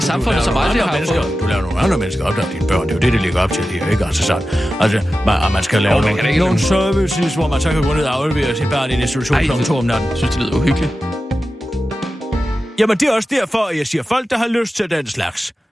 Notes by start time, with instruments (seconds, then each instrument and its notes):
Already playing: fm electric piano A#3 D4 F4 A4 F#5 A5
0.02 clean electric guitar D4, fm electric piano A#4 D5, snare, closed hi-hat, tambourine
0.21 analog synth bass A#1, fm electric piano G4 A#4, muted clean electric guitar stroke, closed hi-hat
0.32 analog synth bass F1, horn section A#3 D#4 G4, fm electric piano C4 D#4 G4 A#4, kick, closed hi-hat
0.51 analog synth bass E1, clean electric guitar D#4, closed hi-hat
0.62 analog synth bass F1, horn section A#3 D#4 G4, clean electric guitar F4, closed hi-hat, tambourine
0.81 snare, closed hi-hat
0.92 analog synth bass F2, fm electric piano C4 D#4 G4 A#4, muted clean electric guitar stroke, closed hi-hat, tambourine
1.10 analog synth bass F2, horn section A#3 D#4 G4, clean electric guitar F4, kick, closed hi-hat
1.22 analog synth bass F2, fm electric piano C4 D#4 G4 A#4, clean electric guitar D4, snare, closed hi-hat, tambourine
1.40 analog synth bass F2, horn section A#3 D#4 G4, fm electric piano C4 D#4 G4 A#4, muted clean electric guitar stroke, closed hi-hat
1.52 kick, closed hi-hat, tambourine
1.71 analog synth bass A#1, clean electric guitar C4, closed hi-hat
1.82 clean electric guitar A#3, fm electric piano C4 D#4 G4 A#4, kick, closed hi-hat, tambourine
2.01 analog synth bass C2, muted clean electric guitar stroke, closed hi-hat
2.12 analog synth bass C2, closed hi-hat, tambourine
2.31 clean electric guitar G3, horn section A#3 D#4 G4, closed hi-hat
2.42 clean electric guitar C4, snare, closed hi-hat, tambourine
2.60 fm electric piano C4 D#4 G4 A#4, kick, closed hi-hat
2.72 analog synth bass D#2, fm electric piano D4 F4 G4 A#4, muted clean electric guitar stroke, closed hi-hat
2.91 analog synth bass D2, clean electric guitar A#3, closed hi-hat
3.02 analog synth bass D#2, horn section D4 F4 G4, clean electric guitar D#4, kick, closed hi-hat, tambourine
3.21 snare, closed hi-hat
3.32 analog synth bass D#3, muted clean electric guitar stroke, kick, closed hi-hat, tambourine
3.50 analog synth bass D#3, clean electric guitar A#3, fm electric piano D4 F4 G4 A4, horn section D4 F4 G4, closed hi-hat
3.62 analog synth bass D#3, muted clean electric guitar stroke, snare, closed hi-hat, tambourine
3.81 analog synth bass D#3, clean electric guitar C4, horn section D4 F4 G4, closed hi-hat
3.92 clean electric guitar D4, kick, closed hi-hat, tambourine
4.11 analog synth bass D#2, closed hi-hat
4.22 clean electric guitar C4, fm electric piano D4 F4 G4 C5, closed hi-hat, tambourine
4.41 analog synth bass D#2, muted clean electric guitar stroke, closed hi-hat
4.52 analog synth bass D#2, fm electric piano D4 F4 G4 C5, kick, closed hi-hat, tambourine
4.71 clean electric guitar A#3, horn section D4 F4 G4, closed hi-hat
4.82 clean electric guitar D4, snare, closed hi-hat, tambourine
5.01 analog synth bass F2, muted clean electric guitar stroke, closed hi-hat
5.12 analog synth bass C2, horn section D4 F4 G4, kick, closed hi-hat
5.31 analog synth bass C#2, clean electric guitar D#4, closed hi-hat
5.42 analog synth bass D2, horn section C4 D#4 F#4, clean electric guitar D4, closed hi-hat, tambourine
5.61 closed hi-hat
5.72 analog synth bass D3, fm electric piano C4 D#4 F#4 A4, muted clean electric guitar stroke, closed hi-hat, tambourine
5.91 analog synth bass D3, horn section C4 D#4 F#4, clean electric guitar D4, kick, closed hi-hat
6.02 analog synth bass D3, fm electric piano C4 D#4 F#4 A4, clean electric guitar C4, snare, closed hi-hat, tambourine
6.21 analog synth bass D3, fm electric piano C4 D#4 F#4 C5, horn section C4 D#4 F#4, muted clean electric guitar stroke, closed hi-hat
6.32 kick, open hi-hat, tambourine
6.51 analog synth bass A2, clean electric guitar C4, closed hi-hat
6.62 clean electric guitar A3, fm electric piano C4 D#4 F#4 C5, kick, closed hi-hat, tambourine
6.81 analog synth bass C2, muted clean electric guitar stroke, closed hi-hat
6.92 analog synth bass C2, kick, closed hi-hat, tambourine
7.11 clean electric guitar F#3, horn section C4 D#4 F#4, closed hi-hat
7.22 clean electric guitar C4, fm electric piano F#5, snare, closed hi-hat, tambourine
7.40 fm electric piano C4 D#4 F#4 A4 D#5, kick, closed hi-hat
7.52 analog synth bass D2, fm electric piano C4 D#4 F#4 C5, muted clean electric guitar stroke, open hi-hat
7.71 analog synth bass F#1, clean electric guitar A3, closed hi-hat
7.82 analog synth bass G1, clean electric guitar G3, fm electric piano A#3 D4 F4 A4, horn section A#3 F4 A4, kick, closed hi-hat, tambourine
8.01 closed hi-hat
8.12 analog synth bass G2, muted clean electric guitar stroke, closed hi-hat, tambourine
8.31 analog synth bass G2, horn section A#3 F4 A4, clean electric guitar A#3, kick, closed hi-hat
8.42 analog synth bass G2, fm electric piano A#3 D4 F4 A#4, muted clean electric guitar stroke, snare, closed hi-hat, tambourine
8.61 analog synth bass G2, horn section A#3 F4 A4, clean electric guitar C4, closed hi-hat
8.72 clean electric guitar D4, closed hi-hat, tambourine
8.90 analog synth bass G1, fm electric piano A#3 D4 F4 G4, kick, closed hi-hat
9.02 clean electric guitar C4, closed hi-hat, tambourine
9.21 analog synth bass G1, muted clean electric guitar stroke, closed hi-hat
9.32 analog synth bass G1, kick, closed hi-hat
9.51 fm electric piano A#3 D4 F4 C5, horn section A#3 F4 A4, clean electric guitar A#3, closed hi-hat
9.62 clean electric guitar D4, snare, closed hi-hat, tambourine
9.81 analog synth bass A#1, muted clean electric guitar stroke, closed hi-hat
9.92 analog synth bass F1, horn section A#3 D#4 G4, fm electric piano C4 D#4 G4 A#4, open hi-hat, tambourine
10.11 analog synth bass E1, clean electric guitar D#4, closed hi-hat
10.22 analog synth bass F1, horn section A#3 D#4 G4, clean electric guitar F4, kick, closed hi-hat
10.41 closed hi-hat
10.52 analog synth bass F2, fm electric piano C4 D#4 G4 A#4, muted clean electric guitar stroke, kick, closed hi-hat
10.71 analog synth bass F2, horn section A#3 D#4 G4, clean electric guitar F4, kick, closed hi-hat
10.82 analog synth bass F2, clean electric guitar D4, snare, closed hi-hat
11.00 analog synth bass F2, horn section A#3 D#4 G4, muted clean electric guitar stroke, closed hi-hat
11.12 fm electric piano C4 D#4 G4 A#4, closed hi-hat
11.31 analog synth bass A#1, clean electric guitar C4, kick, closed hi-hat
11.42 clean electric guitar A#3, closed hi-hat
11.61 analog synth bass C2, fm electric piano C4 D#4 G4 A4, muted clean electric guitar stroke, closed hi-hat
11.68 fm electric piano A#4
11.73 analog synth bass C2, closed hi-hat
11.91 clean electric guitar G3, horn section A#3 D#4 G4, closed hi-hat
12.02 clean electric guitar C4, snare, closed hi-hat
12.21 fm electric piano C4 D#4 G4 A#4, closed hi-hat
12.32 analog synth bass G1, horn section A#3 F4 A4, fm electric piano A#3 D4 F4 A4, clean electric guitar A#3, kick, crash